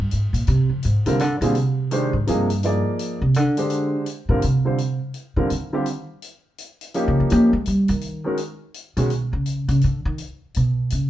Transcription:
0.00 0.10 G2 medium
0.11 0.32 G#2 medium
0.11 closed hi-hat soft
0.33 0.46 A#2 medium
0.33 closed hi-hat soft
0.47 0.69 C3 loud
0.47 closed hi-hat soft
0.70 0.82 F2 medium
0.83 1.05 G#2 medium
0.83 closed hi-hat soft
1.06 1.20 C3 medium
1.06 1.18 D3 medium
1.06 1.18 G3 medium
1.06 1.18 C4 medium
1.06 1.18 F4 medium
1.06 1.19 A#4 medium
1.06 closed hi-hat soft
1.19 1.40 D3 medium
1.19 closed hi-hat soft
1.41 1.56 A#2 medium
1.41 1.53 D3 medium
1.41 1.54 G3 medium
1.41 1.54 C4 medium
1.41 1.54 F4 medium
1.41 1.54 G#4 medium
1.41 closed hi-hat soft
1.55 2.13 C3 loud
1.55 closed hi-hat soft
1.91 2.11 D#3 medium
1.91 2.12 G#3 medium
1.91 2.12 D4 soft
1.91 2.12 G4 medium
1.91 2.12 C5 medium
1.91 closed hi-hat soft
2.13 2.26 G#2 medium
2.27 2.82 G2 medium
2.27 2.47 C3 medium
2.27 2.48 F3 medium
2.27 2.48 A#3 medium
2.27 2.48 D#4 medium
2.27 2.48 G#4 medium
2.27 closed hi-hat soft
2.50 closed hi-hat soft
2.63 3.17 F3 medium
2.63 3.17 A#3 soft
2.63 3.18 D#4 soft
2.63 3.18 G#4 medium
2.63 3.18 D5 medium
2.63 closed hi-hat soft
2.99 closed hi-hat soft
3.21 3.36 C3 medium
3.34 3.94 D3 medium
3.34 closed hi-hat soft
3.57 4.04 D3 soft
3.57 4.04 G#3 medium
3.57 4.04 D4 soft
3.57 4.04 G4 medium
3.57 4.05 C5 medium
3.57 closed hi-hat soft
3.70 closed hi-hat soft
4.06 closed hi-hat soft
4.29 4.42 A#2 medium
4.29 4.41 D3 medium
4.29 4.41 G3 medium
4.29 4.41 C4 medium
4.29 4.42 F4 medium
4.29 4.42 A#4 medium
4.42 4.98 C3 medium
4.42 closed hi-hat soft
4.65 4.77 D3 soft
4.65 4.77 G3 soft
4.65 4.77 C4 soft
4.65 4.78 F4 soft
4.65 4.78 C5 medium
4.78 closed hi-hat soft
5.14 closed hi-hat soft
5.36 5.50 D3 medium
5.36 5.49 D3 medium
5.36 5.49 G3 soft
5.36 5.49 C4 medium
5.36 5.49 F4 soft
5.36 5.50 A#4 medium
5.50 6.05 D#3 medium
5.50 closed hi-hat soft
5.73 5.85 D3 medium
5.73 5.85 G3 medium
5.73 5.85 C4 medium
5.73 5.86 F4 medium
5.73 5.86 G4 medium
5.86 closed hi-hat soft
6.22 closed hi-hat soft
6.58 closed hi-hat soft
6.81 closed hi-hat soft
6.94 7.29 F3 medium
6.94 7.29 A#3 medium
6.94 7.29 C#4 medium
6.94 7.30 D#4 medium
6.94 7.30 G4 medium
6.94 closed hi-hat soft
7.08 7.19 C#3 medium
7.20 7.31 F3 medium
7.30 7.51 F3 medium
7.30 7.51 A#3 medium
7.30 7.52 A#3 loud
7.30 7.51 C#4 medium
7.30 7.51 D#4 medium
7.30 7.52 G4 medium
7.30 closed hi-hat soft
7.53 7.66 G#3 medium
7.66 7.88 G3 medium
7.66 closed hi-hat soft
7.88 8.22 D#3 medium
7.88 closed hi-hat soft
8.01 closed hi-hat soft
8.24 8.37 D#3 medium
8.24 8.37 G#3 soft
8.24 8.37 C#4 soft
8.24 8.37 F#4 soft
8.24 8.38 A#4 medium
8.37 closed hi-hat soft
8.74 closed hi-hat soft
8.97 9.30 B2 medium
8.97 9.09 D#3 medium
8.97 9.09 G#3 medium
8.97 9.09 C#4 medium
8.97 9.10 F#4 soft
8.97 9.10 G#4 medium
8.97 closed hi-hat soft
9.10 closed hi-hat soft
9.33 9.66 C#3 medium
9.46 closed hi-hat soft
9.68 9.82 C#3 medium
9.68 closed hi-hat soft
9.81 10.05 D3 medium
9.81 closed hi-hat soft
10.05 10.18 D#3 medium
10.18 closed hi-hat soft
10.54 10.89 B2 medium
10.54 closed hi-hat soft
10.90 11.10 C#3 medium
10.90 closed hi-hat soft

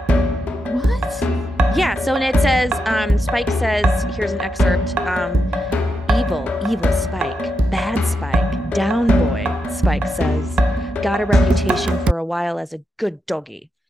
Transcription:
0.09 bombo low medium
0.09 cowbell medium
0.09 djembe slap medium
0.09 high conga medium
0.09 low conga medium
0.09 djembe bass medium
0.28 djembe slap soft
0.47 high conga soft
0.47 djembe tone medium
0.65 bombo rim soft
0.65 cowbell soft
0.65 high conga soft
0.84 bombo low medium
0.84 high conga soft
0.84 low conga medium
1.03 bombo rim medium
1.03 cowbell soft
1.03 high conga soft
1.22 djembe slap medium
1.22 djembe tone medium
1.22 high conga medium
1.22 djembe bass medium
1.41 high conga soft
1.59 bombo rim loud
1.59 bombo low loud
1.59 cowbell soft
1.59 djembe slap soft
1.59 high conga soft
1.59 low conga medium
1.78 high conga soft
1.96 bombo rim soft
1.96 cowbell soft
1.96 djembe slap soft
1.96 djembe tone medium
2.16 bombo rim medium
2.16 high conga soft
2.33 bombo low medium
2.33 cowbell medium
2.33 djembe slap medium
2.33 high conga medium
2.33 low conga medium
2.33 djembe bass medium
2.53 high conga soft
2.72 bombo rim medium
2.72 djembe tone medium
2.90 bombo rim soft
2.90 cowbell soft
2.90 high conga soft
3.10 bombo low medium
3.10 djembe slap soft
3.10 high conga soft
3.10 low conga medium
3.28 bombo rim medium
3.28 cowbell soft
3.47 bombo rim soft
3.47 djembe slap medium
3.47 high conga medium
3.47 djembe tone medium
3.47 djembe bass medium
3.67 djembe slap soft
3.84 bombo rim medium
3.84 bombo low medium
3.84 cowbell medium
3.84 high conga soft
3.84 low conga medium
4.03 high conga soft
4.22 cowbell soft
4.22 djembe slap soft
4.22 djembe tone medium
4.40 bombo rim medium
4.40 high conga soft
4.59 bombo low medium
4.59 cowbell medium
4.59 djembe slap medium
4.59 high conga medium
4.59 djembe bass medium
4.59 low conga medium
4.97 bombo rim medium
4.97 djembe tone medium
5.16 bombo rim soft
5.16 cowbell medium
5.16 high conga medium
5.34 bombo low medium
5.34 djembe slap soft
5.34 high conga soft
5.34 low conga medium
5.53 bombo rim medium
5.53 cowbell medium
5.72 bombo rim soft
5.72 djembe slap medium
5.72 high conga medium
5.72 djembe tone medium
5.72 djembe bass medium
5.91 bombo rim soft
5.91 djembe slap soft
6.09 bombo rim medium
6.09 bombo low medium
6.09 cowbell medium
6.09 high conga soft
6.09 low conga medium
6.27 high conga soft
6.46 cowbell soft
6.46 djembe slap soft
6.46 djembe tone medium
6.65 bombo rim medium
6.65 high conga soft
6.83 bombo low medium
6.83 cowbell medium
6.83 djembe slap medium
6.83 high conga medium
6.83 djembe bass medium
6.83 low conga medium
7.03 high conga soft
7.21 bombo rim medium
7.21 djembe tone medium
7.40 bombo rim soft
7.40 cowbell soft
7.40 high conga soft
7.59 bombo low medium
7.59 djembe slap soft
7.59 high conga soft
7.59 low conga medium
7.77 bombo rim medium
7.77 cowbell soft
7.96 bombo rim soft
7.96 djembe slap medium
7.96 high conga medium
7.96 djembe tone medium
7.96 djembe bass medium
8.16 bombo rim soft
8.16 djembe slap soft
8.33 bombo rim medium
8.33 bombo low medium
8.33 cowbell soft
8.33 high conga soft
8.33 low conga medium
8.52 high conga medium
8.72 cowbell soft
8.72 djembe slap soft
8.72 djembe tone medium
8.90 bombo rim medium
8.90 high conga soft
9.09 bombo rim soft
9.09 bombo low medium
9.09 cowbell medium
9.09 djembe slap medium
9.09 high conga medium
9.09 low conga medium
9.09 djembe bass medium
9.28 djembe slap soft
9.28 high conga soft
9.46 bombo rim medium
9.46 djembe tone medium
9.65 cowbell soft
9.65 high conga medium
9.83 bombo low medium
9.83 high conga soft
9.83 low conga medium
10.02 bombo rim medium
10.02 cowbell soft
10.02 high conga soft
10.20 djembe slap medium
10.20 high conga medium
10.20 djembe tone medium
10.20 djembe bass medium
10.58 bombo rim medium
10.58 bombo low medium
10.58 cowbell soft
10.58 low conga medium
10.77 high conga medium
10.96 cowbell medium
10.96 djembe slap soft
10.96 djembe tone medium
11.14 bombo rim medium
11.14 high conga soft
11.33 bombo low loud
11.33 cowbell medium
11.33 djembe slap medium
11.33 high conga medium
11.33 low conga medium
11.33 djembe bass medium
11.33 shekere medium
11.50 djembe tone medium
11.50 high conga soft
11.50 shekere soft
11.69 bombo rim medium
11.69 djembe slap medium
11.69 djembe tone medium
11.69 shekere soft
11.88 bombo rim soft
11.88 cowbell soft
11.88 djembe slap medium
11.88 high conga medium
11.88 shekere soft
12.07 bombo low loud
12.07 djembe slap medium
12.07 djembe slap soft
12.07 high conga soft
12.07 low conga medium

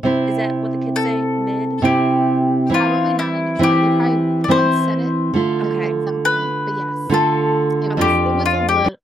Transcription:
0.03 1.80 C3 soft
0.03 1.81 C4 soft
0.03 1.81 E4 soft
0.96 1.81 A4 medium
1.82 2.69 C3 soft
1.82 2.69 C4 soft
1.82 2.70 E4 soft
1.82 2.69 G4 soft
2.70 3.58 E3 soft
2.70 3.59 C4 soft
2.70 3.59 E4 soft
2.74 3.15 F4 medium
3.19 3.60 E4 soft
3.59 4.46 E3 soft
3.59 4.47 C4 soft
3.59 4.48 E4 soft
3.63 4.40 G4 medium
4.44 4.51 D5 soft
4.48 5.33 E3 soft
4.48 5.33 C4 soft
4.48 5.34 E4 soft
4.48 5.33 C5 medium
5.34 7.07 D3 soft
5.34 7.08 A3 soft
5.34 7.08 F4 soft
6.25 7.09 B4 medium
7.10 7.96 D3 soft
7.10 7.97 A3 soft
7.10 7.97 F4 soft
7.14 7.97 A4 medium
7.97 8.83 F2 soft
7.97 8.84 D4 soft
7.97 8.85 F4 soft
8.01 8.42 G4 medium
8.46 8.65 F4 medium
8.69 8.88 G4 medium
8.85 8.89 F2 soft

